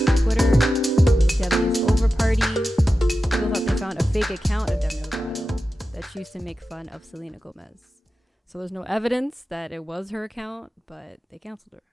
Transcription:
0.08 808-style bass A1, tine electric piano C4 D4 G4 B4, synth pluck C4 E4, cross-stick, clap, closed hi-hat, maracas
0.16 closed hi-hat, maracas
0.30 closed hi-hat, maracas
0.39 808-style bass D2, tine electric piano C4 D4 G4 B4, kick, cross-stick, open hi-hat, maracas
0.53 808-style bass A2, maracas
0.61 clap, maracas
0.75 closed hi-hat, maracas
0.84 open hi-hat, maracas
0.98 808-style bass D2, maracas
1.07 808-style bass G1, synth pluck G4 A#4, kick, closed hi-hat, maracas
1.21 open hi-hat
1.29 open hi-hat, claves, maracas
1.43 cross-stick, closed hi-hat, maracas
1.52 tine electric piano A#3 C4 F4 A4, clap, maracas
1.74 open hi-hat, maracas
1.88 808-style bass G1, tine electric piano A#3 C4 F4 A4, kick, cross-stick, closed hi-hat, maracas
1.97 closed hi-hat, maracas
2.11 closed hi-hat
2.19 808-style bass G2, kick, cross-stick, open hi-hat, maracas
2.34 maracas
2.42 clap, maracas
2.56 synth pluck G4 A#4, closed hi-hat
2.65 open hi-hat, maracas
2.78 808-style bass C2, maracas
2.87 808-style bass G1, kick, closed hi-hat, maracas
3.01 synth pluck F4 A4, open hi-hat
3.10 open hi-hat, claves, maracas
3.23 kick, cross-stick, closed hi-hat, maracas
3.32 tine electric piano A#3 C4 F4 A4, clap, maracas
3.55 open hi-hat, claves, maracas
3.68 808-style bass G1, synth pluck A#3 G4, tine electric piano A#3 C4 F4 A4, cross-stick, clap, closed hi-hat, maracas
3.77 closed hi-hat, maracas
3.91 closed hi-hat
4.00 808-style bass G2, kick, cross-stick, open hi-hat, maracas
4.14 maracas
4.22 clap, maracas
4.36 closed hi-hat
4.45 808-style bass A#1, open hi-hat, maracas
4.59 maracas
4.67 808-style bass G1, synth pluck A#4 D5, kick, closed hi-hat, maracas
4.81 open hi-hat
4.90 open hi-hat, claves, maracas
5.04 cross-stick, closed hi-hat, maracas
5.12 tine electric piano A#3 C4 F4 A4, clap, maracas
5.35 open hi-hat, maracas
5.49 808-style bass G1, tine electric piano A#3 C4 F4 A4, kick, cross-stick, closed hi-hat, maracas
5.58 closed hi-hat, maracas
5.72 closed hi-hat
5.80 808-style bass G2, kick, cross-stick, open hi-hat, maracas
5.94 maracas
6.03 clap, maracas
6.17 synth pluck A#4 D5, closed hi-hat
6.25 open hi-hat, maracas
6.39 808-style bass C2, maracas
6.48 808-style bass G1, kick, closed hi-hat, maracas
6.62 synth pluck A4 C5, open hi-hat, maracas
6.71 open hi-hat, claves, maracas
6.84 kick, cross-stick, closed hi-hat, maracas
6.93 tine electric piano A#3 C4 F4 A4, clap, maracas
7.07 maracas
7.16 open hi-hat, claves, maracas
7.30 808-style bass G1, tine electric piano A#3 C4 F4 A4, synth pluck A#3 G4, cross-stick, clap, closed hi-hat, maracas
7.38 closed hi-hat, maracas
7.52 closed hi-hat, maracas
7.61 808-style bass G2, tine electric piano A#3 C4 F4 A4, kick, cross-stick, open hi-hat, maracas
7.75 maracas
7.83 clap, maracas
7.97 closed hi-hat, maracas
8.05 808-style bass A#1, open hi-hat, maracas
8.20 maracas

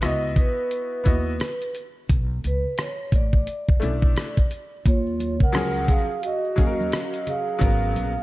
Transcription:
0.01 upright bass C#2, upright piano B3 E4 F#4 D#5, cross-stick, closed hi-hat
0.06 vibraphone D#5
0.36 vibraphone B4, kick, closed hi-hat
0.71 closed hi-hat
1.04 upright bass D#2, upright piano B3 E4 F#4 D#5, kick, closed hi-hat
1.40 cross-stick, closed hi-hat
1.62 closed hi-hat
1.75 closed hi-hat
2.09 upright bass B1, kick, closed hi-hat
2.44 upright bass C#2, vibraphone B4, closed hi-hat
2.78 vibraphone C#5, cross-stick, closed hi-hat
3.12 upright bass A1, vibraphone D5, kick, closed hi-hat
3.33 kick
3.47 closed hi-hat
3.69 kick
3.80 upright bass B1, upright piano A3 C#4 E4 D5, closed hi-hat
3.88 upright piano D4
4.02 kick
4.17 cross-stick, closed hi-hat
4.37 kick, closed hi-hat
4.51 closed hi-hat
4.85 upright bass D#2, flute F4, vibraphone C#5, kick, closed hi-hat, shaker
5.06 shaker
5.20 closed hi-hat, high conga, shaker
5.40 upright bass C2, flute A#4, vibraphone F#5, kick, shaker
5.52 upright bass C#2, upright piano F3 F#3 C#4, cross-stick, closed hi-hat, shaker
5.56 upright piano G#4
5.76 shaker
5.88 flute G#4, vibraphone F5, kick, closed hi-hat, low conga, shaker
6.10 shaker
6.23 flute F#4, vibraphone D#5, closed hi-hat, shaker
6.44 shaker
6.56 upright bass D#2, upright piano F#3 C#4 G#4 F5, kick, closed hi-hat, high conga, shaker
6.66 upright piano A#4
6.81 high conga, shaker
6.92 cross-stick, closed hi-hat, shaker
7.14 closed hi-hat, shaker
7.27 flute G#4, vibraphone F5, closed hi-hat, low conga, shaker
7.47 shaker
7.59 upright bass G#1, upright piano F#3 B3 C#4, kick, closed hi-hat, shaker
7.63 upright piano A#4
7.83 shaker
7.96 upright bass A#1, closed hi-hat, high conga, shaker
8.16 shaker

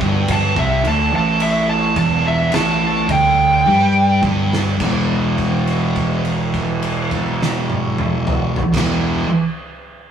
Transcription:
0.00 fingered electric bass G1, distorted electric guitar G2, kick
0.28 lead electric guitar A5, kick, crash
0.56 fingered electric bass C2, distorted electric guitar C3, lead electric guitar E5, kick
0.84 fingered electric bass D2, distorted electric guitar D3, lead electric guitar A5, crash
1.12 fingered electric bass A1, distorted electric guitar A2, lead electric guitar A5
1.40 lead electric guitar E5, crash
1.69 lead electric guitar A5
1.96 fingered electric bass E1, distorted electric guitar E2, lead electric guitar A5, kick, crash
2.27 lead electric guitar E5
2.52 fingered electric bass A1, distorted electric guitar A2, lead electric guitar A5, snare, crash
3.09 fingered electric bass D2, distorted electric guitar D3, lead electric guitar G5, kick, crash
3.66 fingered electric bass G2, distorted electric guitar G3, high tom
4.22 fingered electric bass G1, distorted electric guitar G2, kick
4.53 snare
4.79 fingered electric bass E1, distorted electric guitar E2 B2, kick, crash
4.83 distorted electric guitar E3
5.38 kick, crash
5.67 crash
5.96 kick, crash
6.25 crash
6.54 kick, crash
6.82 crash
7.11 kick, crash
7.42 snare
7.70 high tom
7.98 mid tom
8.27 mid tom
8.56 floor tom
8.72 fingered electric bass E1, distorted electric guitar E2 B2 E3, kick, crash
8.76 snare

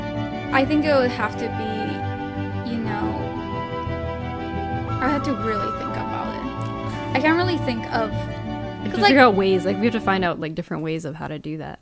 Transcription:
Already playing: harp A2 D4 F#4 D5, french horn section F#3 D4, viola section D4, violin section F#4, flute D5
0.00 violin section D5
0.13 double bass section A1, cello section A2, viola section D4, violin section F#4 D5, flute E5
0.30 double bass section A1, cello section A2, french horn section F#3 D4, viola section D4, violin section F#4 D5, flute F#5
0.47 double bass section A1, cello section A2, viola section D4, violin section F#4 D5
0.63 double bass section A1, harp G2, cello section A2, viola section D4, violin section F#4 D5, flute E5
0.68 harp D4
0.73 harp G4
0.77 double bass section G1, harp B4, flute F#5
0.81 cello section G2, french horn section G3 B3, viola section D4, violin section G4 B4
0.98 double bass section G1, cello section G2, viola section D4, violin section G4 B4
1.15 double bass section G1, cello section G2, viola section D4, violin section G4 B4
1.32 double bass section G1, cello section G2, french horn section G3 B3, viola section D4, violin section G4 B4, flute G5
1.49 double bass section G1, cello section G2, viola section D4, violin section G4 B4
1.66 double bass section G1, cello section G2, viola section D4, violin section G4 B4
1.82 double bass section G1, cello section G2, viola section D4, violin section G4 B4
2.00 double bass section G1, cello section G2, viola section D4, violin section G4 B4
2.17 double bass section G1, cello section G2, viola section D4, violin section G4 B4
2.34 double bass section G1, cello section G2, viola section D4, violin section G4 B4
2.51 double bass section G1, cello section G2, viola section D4, violin section G4 B4
2.67 double bass section G1, harp E2, cello section G2, viola section D4, violin section G4 B4
2.72 harp E4
2.76 harp G4
2.80 violin section G4, harp B4, flute A5
2.84 double bass section E1, cello section E2, french horn section G3 B3, viola section E4, violin section B4
3.01 double bass section E1, cello section E2, viola section E4, violin section G4 B4
3.18 double bass section E1, cello section E2, viola section E4, violin section G4 B4, flute G5
3.35 double bass section E1, cello section E2, french horn section G3 B3, viola section E4, violin section G4 B4, flute B5
3.51 double bass section E1, cello section E2, viola section E4, violin section G4 B4
3.68 double bass section E1, cello section E2, viola section E4, violin section G4 B4
3.85 double bass section E1, cello section E2, french horn section G3 B3, viola section E4, violin section G4 B4, flute E5
4.02 double bass section E1, cello section E2, viola section E4, violin section G4 B4
4.18 double bass section E1, cello section E2, viola section E4, violin section G4 B4, flute F#5
4.37 double bass section E1, cello section E2, french horn section G3 B3, viola section E4, violin section G4 B4, flute G5
4.53 double bass section E1, cello section E2, viola section E4, violin section G4 B4
4.69 double bass section E1, cello section E2, harp A2, viola section E4, violin section G4 B4
4.74 harp E4
4.79 harp G4
4.83 harp C#5
4.88 double bass section A1, cello section A2, french horn section G3 C#4, viola section E4, violin section G4 C#5, flute E6
5.05 double bass section A1, cello section A2, viola section E4, violin section G4 C#5
5.21 double bass section A1, cello section A2, viola section E4, violin section G4 C#5, flute C#6
5.38 double bass section A1, cello section A2, french horn section G3 C#4, viola section E4, violin section G4 C#5, flute E6
5.55 double bass section A1, cello section A2, viola section E4, violin section G4 C#5
5.73 double bass section A1, cello section A2, viola section E4, violin section G4 C#5
5.88 double bass section A1, cello section A2, french horn section G3 C#4, viola section E4, violin section G4 C#5, flute A5
6.06 double bass section A1, cello section A2, viola section E4, violin section G4 C#5
6.23 double bass section A1, cello section A2, viola section E4, violin section G4 C#5, flute B5
6.40 double bass section A1, cello section A2, french horn section G3 C#4, viola section E4, violin section G4 C#5, flute C#6
6.57 double bass section A1, cello section A2, viola section E4, violin section G4 C#5
6.73 double bass section A1, harp A2, cello section A2, viola section E4, violin section G4 C#5
6.78 harp D4
6.82 harp F#4
6.87 violin section F#4 D5, harp D5
6.91 double bass section A1, cello section A2, french horn section F#3 D4, viola section D4, flute A5
7.07 double bass section A1, cello section A2, viola section D4, violin section F#4 D5
7.24 double bass section A1, cello section A2, viola section D4, violin section F#4 D5, flute F#5
7.42 double bass section A1, cello section A2, french horn section F#3 D4, viola section D4, violin section F#4 D5, flute A5
7.59 double bass section A1, cello section A2, viola section D4, violin section F#4 D5
7.76 double bass section A1, cello section A2, viola section D4, violin section F#4 D5
7.93 double bass section A1, cello section A2, french horn section F#3 D4, viola section D4, violin section F#4 D5, flute D5
8.10 double bass section A1, cello section A2, viola section D4, violin section F#4 D5
8.27 double bass section A1, cello section A2, viola section D4, violin section F#4 D5, flute E5
8.45 double bass section A1, cello section A2, french horn section F#3 D4, viola section D4, violin section F#4 D5, flute F#5
8.61 double bass section A1, cello section A2, viola section D4, violin section F#4 D5, flute G5
8.78 double bass section A1, cello section A2, viola section D4, violin section F#4 D5, flute A5
8.96 double bass section A1, cello section A2, french horn section F#3 D4, viola section D4, violin section F#4 D5, flute F#5
9.14 double bass section A1, cello section A2, viola section D4, violin section F#4 D5
9.31 double bass section A1, cello section A2, viola section D4, violin section F#4 D5
9.49 double bass section A1, cello section A2, viola section D4, violin section F#4 D5
9.67 double bass section A1, cello section A2, viola section D4, violin section F#4 D5
9.84 double bass section A1, cello section A2, viola section D4, violin section F#4 D5
10.01 double bass section A1, cello section A2, viola section D4, violin section F#4 D5
10.18 double bass section A1, cello section A2, viola section D4, violin section F#4 D5

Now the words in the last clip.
i think it would have to be you know i had to really think about it i can't really think of You have 'Cause, to like- figure out ways. Like we have to find out like different ways of how to do that.